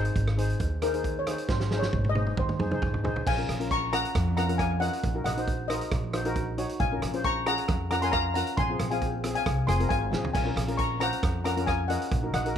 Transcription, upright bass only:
0.16 0.52 G#1 loud
0.60 1.32 D#2 medium
1.49 1.85 G#1 loud
1.93 2.29 G#1 loud
2.37 2.55 D#2 loud
2.59 2.79 F#1 medium
2.82 3.02 G#1 medium
3.04 3.24 A#1 medium
3.27 3.44 A#1 loud
3.49 4.03 A#1 loud
4.15 4.87 F2 loud
5.04 5.21 A#1 loud
5.25 5.79 A#1 medium
5.91 6.64 A#1 loud
6.80 6.98 A#1 loud
7.02 7.56 A#1 loud
7.69 8.41 F2 loud
8.58 8.76 A#1 loud
8.79 9.34 A#1 loud
9.46 9.64 C2 loud
9.67 9.88 F1 medium
9.90 10.10 G#1 medium
10.11 10.32 A#1 medium
10.35 10.53 A#1 loud
10.56 11.10 A#1 loud
11.23 11.95 F2 loud
12.11 12.29 A#1 loud
12.34 12.57 A#1 loud

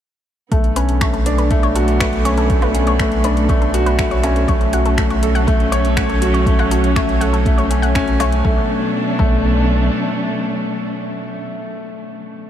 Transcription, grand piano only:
0.52 0.75 A3 medium
0.76 1.00 C#4 medium
1.01 1.15 A3 medium
1.26 1.50 D4 medium
1.51 1.65 A3 loud
1.76 1.99 F#4 loud
2.00 2.14 A3 medium
2.25 2.49 C#4 medium
2.50 2.73 A3 medium
2.75 2.98 C#4 medium
3.00 3.14 A3 medium
3.24 3.48 D4 medium
3.49 3.63 A3 loud
3.74 3.97 F#4 loud
3.99 4.13 A3 medium
4.23 4.47 C#4 medium
4.48 4.72 A3 medium
4.73 4.97 F#4 medium
4.98 5.12 A3 medium
5.23 5.46 A4 medium
5.47 5.61 A3 loud
5.72 5.96 C#5 loud
5.97 6.11 A3 medium
6.22 6.45 F#4 medium
6.46 6.70 A3 medium
6.71 6.95 F#4 medium
6.96 7.10 A3 medium
7.21 7.44 A4 medium
7.46 7.60 A3 loud
7.71 7.85 C#4 medium
7.95 8.09 C#4 loud
8.20 8.43 A3 medium
8.45 8.59 A3 medium
9.19 9.33 A3 loud

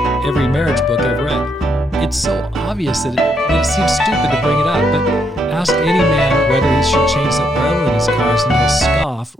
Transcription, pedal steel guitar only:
0.00 0.21 B4 medium
3.18 3.36 E5 medium
3.37 3.49 D5 medium
3.49 3.69 E5 medium
3.69 4.01 F#5 medium
4.00 4.12 A5 medium
4.12 4.32 F#5 medium
4.30 4.43 E5 medium
4.43 4.75 D5 medium
4.74 5.21 B4 medium
5.68 5.87 B4 medium
5.87 6.00 A4 medium
5.99 6.18 C#5 medium
6.18 6.30 E5 loud
6.31 6.50 C#5 medium
6.50 6.62 B4 medium
6.62 6.94 A4 medium
6.93 7.13 C#5 medium
7.13 8.15 D5 medium
8.08 8.20 B4 medium
8.20 8.52 D5 medium
8.50 8.79 F#5 loud
8.81 9.04 E5 loud

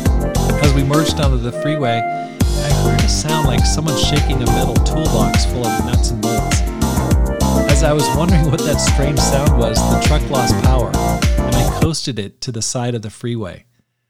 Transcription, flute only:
0.21 0.33 D5 medium
0.50 0.75 C5 medium
0.94 1.06 D5 medium
1.53 1.78 D#5 medium
1.82 2.23 F5 medium
2.56 2.68 D5 medium
2.85 3.10 F5 medium
3.29 3.42 A#5 medium
3.58 3.71 G5 medium
4.02 4.15 F5 medium
4.17 4.30 G5 medium
4.47 4.59 G5 medium
4.91 5.03 D#5 medium
5.20 5.45 F5 medium
5.64 5.77 G5 medium
6.23 6.65 F5 medium
7.26 7.39 D5 medium
7.56 7.81 E5 medium
7.99 8.12 A#5 medium
8.29 8.42 G5 medium
8.73 8.86 E5 medium
8.88 9.00 G5 medium
9.17 9.30 G5 medium
9.62 9.74 D5 medium
9.91 10.16 F5 medium
10.35 10.47 G5 medium
10.93 11.19 F5 medium
11.23 11.65 D5 medium

